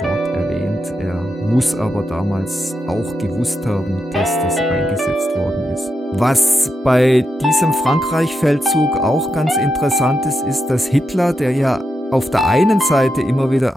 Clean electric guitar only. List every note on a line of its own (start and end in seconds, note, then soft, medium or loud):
0.04 1.63 D5 medium
4.14 4.54 A4 medium
4.14 4.54 F5 medium
4.57 4.93 B4 medium
4.57 4.95 E5 medium
4.99 6.57 D5 medium
7.44 7.83 A5 medium
7.86 8.64 C6 medium
8.66 9.45 G5 medium
9.47 9.87 G5 medium
9.91 10.70 G5 medium
12.38 12.76 A5 medium
12.81 13.58 C6 medium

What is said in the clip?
Wort erwähnt. Er muss aber damals auch gewusst haben, dass das eingesetzt worden ist. Was bei diesem Frankreich-Feldzug auch ganz interessant ist, ist, dass Hitler, der ja auf der einen Seite immer wieder